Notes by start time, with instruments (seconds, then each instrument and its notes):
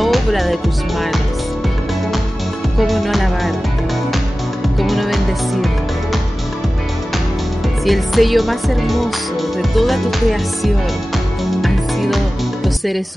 Already playing: analog synth pad F#3 D4 E4 A4 C#5, string section A3 F#5 C#6, soft synth lead F#4
0.03 closed hi-hat
0.14 analog synth bass D2, kick, clap, closed hi-hat
0.27 muted clean electric guitar stroke, closed hi-hat
0.39 analog synth bass D1, analog synth pad F#3 D4 E4 A4 C#5, muted clean electric guitar stroke, open hi-hat
0.52 muted clean electric guitar stroke, cross-stick, closed hi-hat
0.64 analog synth bass D2, kick, closed hi-hat
0.77 clean electric guitar D4 F#4 A4 C#5, closed hi-hat
0.89 analog synth bass D1, analog synth pad F#3 D4 E4 A4 C#5, soft synth lead A4, clean electric guitar A5, open hi-hat
1.02 analog synth bass D2, closed hi-hat
1.14 analog synth bass D2, clean electric guitar D4 F#4 A4 C#5 F#5, kick, clap, closed hi-hat
1.28 soft synth lead B4, closed hi-hat
1.39 analog synth bass D1, clean electric guitar C#5, open hi-hat
1.53 closed hi-hat
1.63 analog synth bass F#1, analog synth pad F#3 A3 C#4 E4 G#5, clean electric guitar E4 F#4 A4 C#5, string section F#5 C#6 E6, kick, closed hi-hat
1.78 cross-stick, closed hi-hat
1.89 analog synth bass F#2, clean electric guitar E4 F#4 A4 E5, cross-stick, open hi-hat
2.03 soft synth lead A4, closed hi-hat
2.14 analog synth bass F#1, kick, clap, closed hi-hat
2.27 muted clean electric guitar stroke, closed hi-hat
2.39 analog synth bass F#2, analog synth pad F#3 A3 C#4 E4 G#5, muted clean electric guitar stroke, open hi-hat
2.52 muted clean electric guitar stroke, cross-stick, closed hi-hat
2.64 analog synth bass F#1, kick, closed hi-hat
2.77 clean electric guitar E4 F#4 A4 E5, closed hi-hat
2.89 analog synth bass F#2, analog synth pad F#3 A3 C#4 E4 G#5, open hi-hat
3.03 analog synth bass F#1, closed hi-hat
3.13 analog synth bass F#1, clean electric guitar E4 F#4 A4 C#5, soft synth lead F#4, kick, clap, closed hi-hat
3.28 closed hi-hat
3.39 analog synth bass F#2, soft synth lead F#4, open hi-hat
3.54 closed hi-hat
3.63 analog synth bass B1, analog synth pad F#3 B3 D4 A4 C#5, clean electric guitar D4 F#4 A4 B4, string section B5, kick, closed hi-hat
3.78 soft synth lead E4, cross-stick, closed hi-hat
3.89 analog synth bass B2, clean electric guitar D4 F#4 A4 B4, soft synth lead E4, cross-stick, open hi-hat
4.03 soft synth lead C#4, closed hi-hat
4.14 analog synth bass B1, soft synth lead C#4, kick, clap, closed hi-hat
4.27 muted clean electric guitar stroke, closed hi-hat
4.38 analog synth bass B2, analog synth pad F#3 B3 D4 A4 C#5, muted clean electric guitar stroke, open hi-hat
4.52 muted clean electric guitar stroke, cross-stick, closed hi-hat
4.64 analog synth bass B1, soft synth lead C#4, kick, closed hi-hat
4.77 soft synth lead C#4, clean electric guitar D4 F#4 A4 B4, closed hi-hat
4.88 analog synth bass B2, analog synth pad F#3 B3 D4 A4 C#5, open hi-hat
5.03 analog synth bass B1, closed hi-hat
5.13 analog synth bass B1, clean electric guitar D4 F#4 A4 B4, kick, clap, closed hi-hat
5.28 closed hi-hat
5.39 analog synth bass B2, open hi-hat
5.53 closed hi-hat
5.63 analog synth bass E2, analog synth pad F#3 B3 D4 E4 A4, clean electric guitar D4 E4 A4 B4, string section A4 E5 B5 D6, kick, closed hi-hat
5.78 cross-stick, closed hi-hat
5.88 analog synth bass E1, clean electric guitar D4 E4 A4 B4, cross-stick, open hi-hat
6.03 soft synth lead A4, closed hi-hat
6.14 analog synth bass E2, kick, clap, closed hi-hat
6.27 muted clean electric guitar stroke, closed hi-hat
6.38 analog synth bass E1, analog synth pad F#3 B3 D4 E4 A4, muted clean electric guitar stroke, open hi-hat
6.52 muted clean electric guitar stroke, cross-stick, closed hi-hat
6.64 analog synth bass E2, kick, closed hi-hat
6.77 clean electric guitar D4 E4 A4 B4, closed hi-hat
6.88 analog synth bass E1, analog synth pad F#3 B3 D4 E4 A4, open hi-hat
7.02 analog synth bass E2, closed hi-hat
7.13 analog synth bass E2, clean electric guitar D4 E4 A4 C#5, soft synth lead F#4, kick, clap, closed hi-hat
7.28 closed hi-hat
7.39 analog synth bass E1, soft synth lead F#4, open hi-hat
7.52 closed hi-hat
7.63 analog synth bass D2, analog synth pad F#3 D4 E4 A4 C#5, clean electric guitar D4 F#4 A4 C#5, soft synth lead B4, string section F#5 C#6, kick, closed hi-hat
7.78 cross-stick, closed hi-hat
7.88 analog synth bass D1, clean electric guitar D4 F#4 A4 C#5, soft synth lead F#4, kick, cross-stick, open hi-hat
8.03 closed hi-hat
8.14 analog synth bass D2, kick, clap, closed hi-hat
8.26 muted clean electric guitar stroke, closed hi-hat
8.38 analog synth bass D1, analog synth pad F#3 D4 E4 A4, muted clean electric guitar stroke, open hi-hat
8.52 muted clean electric guitar stroke, cross-stick, closed hi-hat
8.64 analog synth bass D2, kick, closed hi-hat
8.76 clean electric guitar D4 F#4 A4 C#5, closed hi-hat
8.88 analog synth bass D1, analog synth pad F#3 D4 E4 A4, soft synth lead A4, open hi-hat
9.03 analog synth bass D2, closed hi-hat
9.13 clean electric guitar D4 F#4 A4 C#5, clap, closed hi-hat
9.28 soft synth lead B4, closed hi-hat
9.39 open hi-hat
9.53 closed hi-hat
9.63 analog synth bass F#1, analog synth pad F#3 A3 C#4 E4 G#5, string section A3 F#5 E6, clean electric guitar E4 F#4 A4 C#5, kick, closed hi-hat, crash
9.78 cross-stick, closed hi-hat
9.88 analog synth bass F#2, clean electric guitar E4 F#4 A4 B4, cross-stick, open hi-hat
10.02 soft synth lead A4, closed hi-hat
10.14 analog synth bass F#1, kick, clap, closed hi-hat
10.27 muted clean electric guitar stroke, closed hi-hat
10.38 analog synth bass F#2, analog synth pad F#3 A3 C#4 E4 G#5, muted clean electric guitar stroke, open hi-hat
10.52 muted clean electric guitar stroke, cross-stick, closed hi-hat
10.64 analog synth bass F#1, kick, closed hi-hat
10.77 clean electric guitar E4 F#4 A4 C#5, closed hi-hat
10.88 analog synth bass F#2, analog synth pad F#3 A3 C#4 E4 G#5, open hi-hat
11.03 analog synth bass F#1, closed hi-hat
11.14 analog synth bass F#1, clean electric guitar E4 F#4 A4 C#5, soft synth lead F#4, kick, clap, closed hi-hat
11.28 closed hi-hat
11.39 analog synth bass F#2, soft synth lead F#4, open hi-hat
11.53 closed hi-hat
11.63 analog synth bass B1, analog synth pad F#3 B3 D4 A4 C#5, clean electric guitar D4 F#4 A4 B4, string section A4 F#5 B5, kick, closed hi-hat
11.78 soft synth lead E4, cross-stick, closed hi-hat
11.88 analog synth bass B2, clean electric guitar D4 F#4 A4 B4, soft synth lead E4, cross-stick, open hi-hat
12.03 soft synth lead C#4, closed hi-hat
12.14 analog synth bass B1, soft synth lead C#4, kick, clap, closed hi-hat
12.27 muted clean electric guitar stroke, closed hi-hat
12.38 analog synth bass B2, analog synth pad F#3 B3 D4 A4, muted clean electric guitar stroke, open hi-hat
12.52 muted clean electric guitar stroke, cross-stick, closed hi-hat
12.64 analog synth bass B1, soft synth lead C#4, kick, closed hi-hat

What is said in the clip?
obra de tus manos. ¿Cómo no alabarte? ¿Cómo no bendecirte? Si el sello más hermoso de toda tu creación han sido los seres